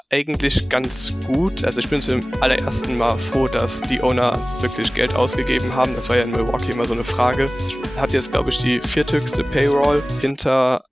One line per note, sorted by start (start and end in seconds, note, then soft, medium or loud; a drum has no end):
0.34 0.53 F#1 loud
0.34 0.69 A3 medium
0.34 4.30 A3 medium
0.34 4.30 C#4 medium
0.34 0.69 C#4 medium
0.34 4.30 F#4 medium
0.34 0.69 F#4 medium
0.34 0.69 A4 medium
0.34 2.32 C#5 medium
0.34 kick loud
0.34 closed hi-hat medium
0.47 closed hi-hat soft
0.59 0.68 F#2 medium
0.59 closed hi-hat medium
0.72 0.90 A3 medium
0.72 0.90 C#4 medium
0.72 0.90 F#4 medium
0.72 0.90 G#4 medium
0.72 closed hi-hat soft
0.84 0.93 F#1 medium
0.84 kick medium
0.84 snare loud
0.84 closed hi-hat medium
0.97 closed hi-hat soft
1.09 1.28 F#2 medium
1.09 closed hi-hat medium
1.22 closed hi-hat soft
1.34 1.53 F#1 loud
1.34 kick loud
1.34 closed hi-hat medium
1.47 closed hi-hat soft
1.59 1.69 F#2 loud
1.59 closed hi-hat medium
1.72 closed hi-hat soft
1.84 1.94 F#1 medium
1.84 kick medium
1.84 snare loud
1.84 closed hi-hat medium
1.97 snare soft
1.97 closed hi-hat soft
2.09 2.19 F#2 medium
2.09 closed hi-hat medium
2.22 closed hi-hat soft
2.33 2.53 F#1 loud
2.33 2.69 A3 medium
2.33 2.69 C#4 medium
2.33 2.69 F#4 medium
2.33 2.69 A4 medium
2.33 2.85 B4 medium
2.33 4.32 D#5 medium
2.33 kick loud
2.33 closed hi-hat medium
2.47 closed hi-hat soft
2.59 2.69 F#2 medium
2.59 closed hi-hat medium
2.72 2.90 A3 medium
2.72 2.90 C#4 medium
2.72 2.90 F#4 medium
2.72 2.90 G#4 medium
2.72 closed hi-hat soft
2.82 2.94 F#1 medium
2.82 3.35 A4 medium
2.82 kick loud
2.82 snare loud
2.82 closed hi-hat medium
2.97 closed hi-hat soft
3.09 3.28 F#2 loud
3.09 closed hi-hat medium
3.22 closed hi-hat soft
3.32 3.44 F#1 loud
3.32 3.80 C#5 loud
3.32 kick loud
3.32 closed hi-hat medium
3.47 closed hi-hat soft
3.59 3.69 F#2 medium
3.59 closed hi-hat medium
3.72 closed hi-hat soft
3.82 3.94 F#1 medium
3.82 4.18 F#5 loud
3.82 kick loud
3.82 snare loud
3.82 closed hi-hat medium
3.97 closed hi-hat soft
4.09 4.19 F#2 medium
4.09 closed hi-hat medium
4.09 high tom medium
4.22 closed hi-hat soft
4.22 mid tom medium
4.33 4.53 F#1 loud
4.33 4.69 A3 medium
4.33 8.30 A3 medium
4.33 4.69 C#4 medium
4.33 8.30 C#4 medium
4.33 5.11 F#4 medium
4.33 4.69 F#4 medium
4.33 10.30 F#4 medium
4.33 4.69 A4 medium
4.33 6.32 C#5 medium
4.33 kick loud
4.33 closed hi-hat medium
4.33 crash medium
4.47 closed hi-hat soft
4.59 4.69 F#2 loud
4.59 open hi-hat loud
4.72 4.90 A3 medium
4.72 4.90 C#4 medium
4.72 4.90 F#4 medium
4.72 4.90 G#4 medium
4.72 closed hi-hat medium
4.84 4.94 F#1 medium
4.84 kick loud
4.84 snare loud
4.84 closed hi-hat medium
4.97 open hi-hat medium
5.08 5.28 F#2 loud
5.08 5.34 A4 medium
5.08 open hi-hat loud
5.22 closed hi-hat soft
5.33 5.53 F#1 loud
5.33 5.85 B4 medium
5.33 kick loud
5.33 closed hi-hat medium
5.47 closed hi-hat soft
5.59 5.69 F#2 loud
5.59 open hi-hat loud
5.72 closed hi-hat medium
5.83 5.94 F#1 loud
5.83 6.18 C#5 loud
5.83 kick loud
5.83 snare loud
5.83 closed hi-hat soft
5.97 snare soft
5.97 closed hi-hat soft
6.09 6.19 F#2 medium
6.09 open hi-hat loud
6.22 closed hi-hat medium
6.33 6.53 F#1 loud
6.33 6.69 A3 medium
6.33 6.69 C#4 medium
6.33 7.05 F#4 medium
6.33 6.69 F#4 medium
6.33 6.69 A4 medium
6.33 8.32 B4 medium
6.33 kick loud
6.33 closed hi-hat medium
6.47 closed hi-hat soft
6.59 6.69 F#2 loud
6.59 open hi-hat loud
6.72 6.90 A3 medium
6.72 6.90 C#4 medium
6.72 6.90 F#4 medium
6.72 6.90 G#4 medium
6.72 closed hi-hat medium
6.84 6.94 F#1 medium
6.84 kick loud
6.84 snare loud
6.84 closed hi-hat medium
6.97 closed hi-hat soft
7.08 7.28 F#2 loud
7.08 7.34 A4 medium
7.08 open hi-hat loud
7.22 closed hi-hat medium
7.33 7.44 F#1 medium
7.33 7.85 B4 loud
7.33 kick loud
7.33 closed hi-hat medium
7.47 open hi-hat medium
7.59 7.69 F#2 loud
7.59 open hi-hat loud
7.72 closed hi-hat medium
7.83 7.93 F#1 medium
7.83 8.18 A4 medium
7.83 kick loud
7.83 snare loud
7.83 closed hi-hat medium
7.97 closed hi-hat soft
8.09 8.19 F#2 medium
8.09 open hi-hat loud
8.22 closed hi-hat medium
8.33 8.53 B1 loud
8.33 10.31 B3 medium
8.33 8.69 B3 medium
8.33 10.31 D#4 medium
8.33 8.69 D#4 medium
8.33 9.11 F#4 medium
8.33 8.69 F#4 medium
8.33 8.69 B4 medium
8.33 10.31 D#5 medium
8.33 kick loud
8.33 closed hi-hat medium
8.47 closed hi-hat soft
8.59 8.69 B2 loud
8.59 open hi-hat loud
8.72 8.90 B3 medium
8.72 8.90 D#4 medium
8.72 8.90 F#4 medium
8.72 8.90 A4 medium
8.72 closed hi-hat soft
8.84 8.93 B1 medium
8.84 kick loud
8.84 snare loud
8.84 closed hi-hat medium
8.97 open hi-hat medium
9.08 9.28 B2 loud
9.08 9.34 A4 medium
9.08 open hi-hat loud
9.22 closed hi-hat medium
9.33 9.53 B1 loud
9.33 9.85 B4 loud
9.33 kick loud
9.33 closed hi-hat medium
9.47 closed hi-hat soft
9.59 9.69 B2 loud
9.59 open hi-hat loud
9.72 closed hi-hat medium
9.83 9.93 B1 loud
9.83 10.18 C#5 loud
9.83 kick loud
9.83 snare loud
9.83 closed hi-hat medium
9.97 snare soft
9.97 closed hi-hat soft
10.09 10.19 B2 medium
10.09 open hi-hat loud
10.22 closed hi-hat medium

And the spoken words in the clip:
eigentlich ganz gut. Also ich bin zum allerersten Mal froh, dass die Owner wirklich Geld ausgegeben haben. Das war ja in Milwaukee immer so eine Frage. Hat jetzt, glaube ich, die vierthöchste Payroll hinter